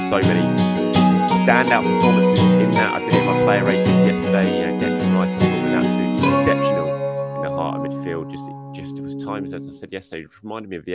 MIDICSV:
0, 0, Header, 1, 4, 480
1, 0, Start_track
1, 0, Tempo, 710900
1, 155, Time_signature, 4, 2, 24, 8
1, 1597, Tempo, 750000
1, 3037, Tempo, 801068
1, 3997, Tempo, 828729
1, 6524, End_track
2, 0, Start_track
2, 0, Title_t, "Clean electric guitar"
2, 0, Program_c, 0, 27
2, 648, Note_on_c, 0, 68, 97
2, 863, Note_off_c, 0, 68, 0
2, 886, Note_on_c, 0, 70, 93
2, 1123, Note_off_c, 0, 70, 0
2, 1131, Note_on_c, 0, 70, 108
2, 1370, Note_off_c, 0, 70, 0
2, 1372, Note_on_c, 0, 71, 115
2, 1847, Note_off_c, 0, 71, 0
2, 1850, Note_on_c, 0, 70, 96
2, 2083, Note_off_c, 0, 70, 0
2, 2089, Note_on_c, 0, 71, 107
2, 3496, Note_off_c, 0, 71, 0
2, 4006, Note_on_c, 0, 73, 87
2, 5937, Note_off_c, 0, 73, 0
2, 6524, End_track
3, 0, Start_track
3, 0, Title_t, "Steel-string acoustic guitar"
3, 0, Program_c, 1, 25
3, 0, Note_on_c, 1, 54, 67
3, 0, Note_on_c, 1, 61, 67
3, 0, Note_on_c, 1, 66, 74
3, 0, Note_on_c, 1, 68, 77
3, 142, Note_off_c, 1, 54, 0
3, 146, Note_on_c, 1, 47, 82
3, 147, Note_off_c, 1, 68, 0
3, 150, Note_on_c, 1, 54, 92
3, 151, Note_off_c, 1, 61, 0
3, 152, Note_on_c, 1, 51, 96
3, 153, Note_off_c, 1, 66, 0
3, 153, Note_on_c, 1, 59, 105
3, 155, Note_on_c, 1, 68, 106
3, 156, Note_on_c, 1, 63, 97
3, 373, Note_off_c, 1, 54, 0
3, 381, Note_off_c, 1, 59, 0
3, 381, Note_on_c, 1, 54, 72
3, 382, Note_off_c, 1, 63, 0
3, 385, Note_off_c, 1, 68, 0
3, 388, Note_off_c, 1, 47, 0
3, 389, Note_on_c, 1, 59, 72
3, 390, Note_on_c, 1, 63, 78
3, 391, Note_off_c, 1, 51, 0
3, 393, Note_on_c, 1, 68, 72
3, 498, Note_off_c, 1, 68, 0
3, 504, Note_off_c, 1, 63, 0
3, 506, Note_off_c, 1, 54, 0
3, 506, Note_on_c, 1, 68, 64
3, 507, Note_off_c, 1, 59, 0
3, 512, Note_on_c, 1, 63, 54
3, 516, Note_on_c, 1, 59, 57
3, 522, Note_on_c, 1, 54, 54
3, 628, Note_off_c, 1, 68, 0
3, 630, Note_off_c, 1, 54, 0
3, 631, Note_off_c, 1, 63, 0
3, 633, Note_off_c, 1, 59, 0
3, 634, Note_on_c, 1, 47, 76
3, 637, Note_on_c, 1, 51, 83
3, 638, Note_on_c, 1, 54, 90
3, 640, Note_on_c, 1, 63, 103
3, 641, Note_on_c, 1, 59, 96
3, 642, Note_on_c, 1, 68, 93
3, 742, Note_off_c, 1, 68, 0
3, 750, Note_on_c, 1, 68, 59
3, 752, Note_off_c, 1, 47, 0
3, 752, Note_off_c, 1, 63, 0
3, 754, Note_off_c, 1, 51, 0
3, 754, Note_off_c, 1, 54, 0
3, 755, Note_off_c, 1, 59, 0
3, 760, Note_on_c, 1, 63, 60
3, 763, Note_on_c, 1, 59, 52
3, 765, Note_on_c, 1, 54, 49
3, 856, Note_off_c, 1, 54, 0
3, 864, Note_off_c, 1, 59, 0
3, 864, Note_on_c, 1, 54, 58
3, 868, Note_off_c, 1, 63, 0
3, 870, Note_off_c, 1, 68, 0
3, 872, Note_on_c, 1, 59, 61
3, 876, Note_on_c, 1, 63, 65
3, 881, Note_on_c, 1, 68, 75
3, 977, Note_off_c, 1, 68, 0
3, 981, Note_off_c, 1, 63, 0
3, 984, Note_off_c, 1, 59, 0
3, 985, Note_on_c, 1, 68, 48
3, 987, Note_off_c, 1, 54, 0
3, 989, Note_on_c, 1, 63, 46
3, 992, Note_on_c, 1, 59, 43
3, 996, Note_on_c, 1, 54, 42
3, 1217, Note_off_c, 1, 68, 0
3, 1223, Note_off_c, 1, 63, 0
3, 1225, Note_on_c, 1, 68, 57
3, 1227, Note_off_c, 1, 59, 0
3, 1231, Note_on_c, 1, 63, 56
3, 1233, Note_off_c, 1, 54, 0
3, 1235, Note_on_c, 1, 59, 52
3, 1241, Note_on_c, 1, 54, 45
3, 1344, Note_off_c, 1, 54, 0
3, 1349, Note_off_c, 1, 59, 0
3, 1350, Note_off_c, 1, 68, 0
3, 1351, Note_off_c, 1, 63, 0
3, 1352, Note_on_c, 1, 54, 70
3, 1357, Note_on_c, 1, 59, 67
3, 1359, Note_on_c, 1, 63, 74
3, 1366, Note_on_c, 1, 68, 76
3, 1595, Note_off_c, 1, 54, 0
3, 1595, Note_off_c, 1, 59, 0
3, 1597, Note_off_c, 1, 63, 0
3, 1597, Note_on_c, 1, 47, 87
3, 1601, Note_off_c, 1, 68, 0
3, 1603, Note_on_c, 1, 51, 95
3, 1603, Note_on_c, 1, 54, 85
3, 1603, Note_on_c, 1, 59, 76
3, 1605, Note_on_c, 1, 63, 89
3, 1608, Note_on_c, 1, 68, 95
3, 1822, Note_off_c, 1, 54, 0
3, 1827, Note_off_c, 1, 59, 0
3, 1829, Note_off_c, 1, 63, 0
3, 1830, Note_on_c, 1, 54, 61
3, 1831, Note_off_c, 1, 47, 0
3, 1834, Note_off_c, 1, 51, 0
3, 1835, Note_on_c, 1, 59, 64
3, 1836, Note_off_c, 1, 68, 0
3, 1837, Note_on_c, 1, 63, 65
3, 1843, Note_on_c, 1, 68, 67
3, 2065, Note_off_c, 1, 59, 0
3, 2066, Note_off_c, 1, 54, 0
3, 2067, Note_on_c, 1, 47, 85
3, 2069, Note_off_c, 1, 68, 0
3, 2070, Note_off_c, 1, 63, 0
3, 2071, Note_on_c, 1, 51, 89
3, 2072, Note_on_c, 1, 59, 83
3, 2073, Note_on_c, 1, 54, 94
3, 2077, Note_on_c, 1, 63, 83
3, 2077, Note_on_c, 1, 68, 89
3, 2415, Note_off_c, 1, 68, 0
3, 2422, Note_off_c, 1, 63, 0
3, 2423, Note_on_c, 1, 68, 65
3, 2424, Note_off_c, 1, 59, 0
3, 2425, Note_off_c, 1, 47, 0
3, 2426, Note_off_c, 1, 54, 0
3, 2427, Note_off_c, 1, 51, 0
3, 2430, Note_on_c, 1, 63, 59
3, 2431, Note_on_c, 1, 59, 57
3, 2433, Note_on_c, 1, 54, 51
3, 2541, Note_off_c, 1, 54, 0
3, 2543, Note_off_c, 1, 59, 0
3, 2545, Note_off_c, 1, 68, 0
3, 2546, Note_off_c, 1, 63, 0
3, 2548, Note_on_c, 1, 47, 79
3, 2549, Note_on_c, 1, 51, 86
3, 2549, Note_on_c, 1, 54, 89
3, 2551, Note_on_c, 1, 59, 92
3, 2551, Note_on_c, 1, 68, 95
3, 2553, Note_on_c, 1, 63, 80
3, 2657, Note_off_c, 1, 68, 0
3, 2664, Note_off_c, 1, 63, 0
3, 2665, Note_on_c, 1, 68, 62
3, 2667, Note_off_c, 1, 59, 0
3, 2669, Note_off_c, 1, 47, 0
3, 2669, Note_off_c, 1, 51, 0
3, 2669, Note_off_c, 1, 54, 0
3, 2672, Note_on_c, 1, 63, 59
3, 2674, Note_on_c, 1, 59, 62
3, 2676, Note_on_c, 1, 54, 53
3, 2778, Note_off_c, 1, 54, 0
3, 2783, Note_off_c, 1, 59, 0
3, 2785, Note_on_c, 1, 54, 76
3, 2788, Note_off_c, 1, 63, 0
3, 2789, Note_off_c, 1, 68, 0
3, 2791, Note_on_c, 1, 59, 74
3, 2795, Note_on_c, 1, 63, 78
3, 2797, Note_on_c, 1, 68, 83
3, 2903, Note_off_c, 1, 68, 0
3, 2911, Note_off_c, 1, 54, 0
3, 2911, Note_off_c, 1, 63, 0
3, 2911, Note_on_c, 1, 68, 51
3, 2914, Note_off_c, 1, 59, 0
3, 2918, Note_on_c, 1, 63, 56
3, 2921, Note_on_c, 1, 59, 48
3, 2925, Note_on_c, 1, 54, 48
3, 3137, Note_off_c, 1, 68, 0
3, 3139, Note_off_c, 1, 63, 0
3, 3144, Note_off_c, 1, 59, 0
3, 3144, Note_on_c, 1, 68, 62
3, 3147, Note_on_c, 1, 63, 54
3, 3148, Note_off_c, 1, 54, 0
3, 3151, Note_on_c, 1, 59, 54
3, 3156, Note_on_c, 1, 54, 46
3, 3257, Note_off_c, 1, 54, 0
3, 3262, Note_off_c, 1, 59, 0
3, 3264, Note_off_c, 1, 63, 0
3, 3264, Note_on_c, 1, 54, 74
3, 3266, Note_off_c, 1, 68, 0
3, 3269, Note_on_c, 1, 59, 78
3, 3271, Note_on_c, 1, 63, 74
3, 3275, Note_on_c, 1, 68, 71
3, 3502, Note_off_c, 1, 54, 0
3, 3502, Note_off_c, 1, 59, 0
3, 3504, Note_off_c, 1, 63, 0
3, 3504, Note_off_c, 1, 68, 0
3, 3505, Note_on_c, 1, 47, 74
3, 3507, Note_on_c, 1, 51, 92
3, 3509, Note_on_c, 1, 54, 94
3, 3510, Note_on_c, 1, 59, 98
3, 3511, Note_on_c, 1, 63, 88
3, 3511, Note_on_c, 1, 68, 101
3, 3739, Note_off_c, 1, 54, 0
3, 3745, Note_off_c, 1, 59, 0
3, 3746, Note_on_c, 1, 54, 57
3, 3747, Note_off_c, 1, 63, 0
3, 3749, Note_off_c, 1, 47, 0
3, 3749, Note_off_c, 1, 68, 0
3, 3750, Note_off_c, 1, 51, 0
3, 3752, Note_on_c, 1, 59, 68
3, 3754, Note_on_c, 1, 63, 68
3, 3756, Note_on_c, 1, 68, 67
3, 3974, Note_on_c, 1, 49, 84
3, 3992, Note_off_c, 1, 54, 0
3, 3994, Note_on_c, 1, 56, 85
3, 3998, Note_off_c, 1, 59, 0
3, 3999, Note_off_c, 1, 63, 0
3, 4000, Note_off_c, 1, 68, 0
3, 4008, Note_on_c, 1, 61, 86
3, 4022, Note_on_c, 1, 65, 86
3, 4034, Note_on_c, 1, 68, 96
3, 6002, Note_off_c, 1, 49, 0
3, 6021, Note_off_c, 1, 56, 0
3, 6035, Note_off_c, 1, 61, 0
3, 6049, Note_off_c, 1, 65, 0
3, 6061, Note_off_c, 1, 68, 0
3, 6524, End_track
4, 0, Start_track
4, 0, Title_t, "Drums"
4, 155, Note_on_c, 9, 54, 54
4, 223, Note_off_c, 9, 54, 0
4, 391, Note_on_c, 9, 54, 51
4, 458, Note_off_c, 9, 54, 0
4, 631, Note_on_c, 9, 54, 91
4, 698, Note_off_c, 9, 54, 0
4, 865, Note_on_c, 9, 54, 54
4, 933, Note_off_c, 9, 54, 0
4, 1107, Note_on_c, 9, 54, 34
4, 1175, Note_off_c, 9, 54, 0
4, 1350, Note_on_c, 9, 54, 31
4, 1417, Note_off_c, 9, 54, 0
4, 1591, Note_on_c, 9, 54, 89
4, 1655, Note_off_c, 9, 54, 0
4, 1825, Note_on_c, 9, 54, 52
4, 1889, Note_off_c, 9, 54, 0
4, 6524, End_track
0, 0, End_of_file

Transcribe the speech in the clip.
So many standout performances in that. I did it in my player ratings yesterday. You know, Declan Rice I thought was absolutely exceptional in the heart of midfield. Just, it just it was times, as I said yesterday, it reminded me of the